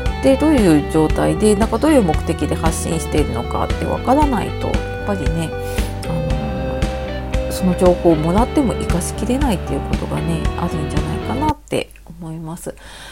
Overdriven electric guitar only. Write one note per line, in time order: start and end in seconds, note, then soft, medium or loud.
6.29 6.56 C3 medium
6.29 6.56 G3 medium
6.29 6.57 C4 medium
6.29 6.55 D#4 medium
6.56 6.82 G3 soft
6.56 6.82 C4 soft
6.56 6.82 D#4 soft
6.82 7.08 C3 medium
6.82 7.09 G3 medium
6.82 7.09 C4 medium
6.82 7.07 D#4 medium
7.08 7.34 G3 soft
7.08 7.35 C4 soft
7.08 7.34 D#4 soft
7.34 7.60 C3 medium
7.34 7.61 G3 medium
7.34 7.61 C4 medium
7.34 7.60 D#4 medium
7.61 7.87 G3 soft
7.61 7.87 C4 soft
7.61 7.86 D#4 soft
7.87 8.13 C3 medium
7.87 8.13 G3 medium
7.87 8.13 C4 medium
7.87 8.11 D#4 medium
8.12 8.37 G3 soft
8.12 8.39 C4 soft
8.12 8.38 D#4 soft
8.38 8.64 D3 medium
8.38 8.64 G3 medium
8.38 8.64 A3 medium
8.38 8.62 D4 medium
8.63 8.89 G3 soft
8.63 8.90 A3 soft
8.63 8.90 D4 soft
8.89 9.16 D3 medium
8.89 9.16 G3 medium
8.89 9.16 A3 medium
8.89 9.14 D4 medium
9.15 9.41 G3 soft
9.15 9.42 A3 soft
9.15 9.41 D4 soft
9.41 9.67 D3 medium
9.41 9.68 G3 medium
9.41 9.67 A3 medium
9.41 9.65 D4 medium
9.67 9.93 G3 soft
9.67 9.93 A3 soft
9.67 9.93 D4 medium
9.93 10.19 D3 medium
9.93 10.20 G3 medium
9.93 10.20 A3 medium
9.93 10.18 D4 medium
10.19 10.46 G3 soft
10.19 10.46 A3 soft
10.19 10.45 D4 soft
10.46 10.71 E3 medium
10.46 10.72 F#3 medium
10.46 10.72 B3 medium
10.46 10.70 E4 medium
10.71 10.97 F#3 soft
10.71 10.97 B3 soft
10.71 10.97 E4 soft
10.97 11.23 E3 medium
10.97 11.23 F#3 medium
10.97 11.23 B3 medium
10.97 11.22 E4 medium
11.23 11.49 F#3 soft
11.23 11.49 B3 soft
11.23 11.49 E4 soft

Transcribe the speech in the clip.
でどういう状態でなんかどういう目的で発信しているのかってわからないとやっぱりねあのその情報をもらっても生かしきれないっていうことがねあるんじゃないかなって思います。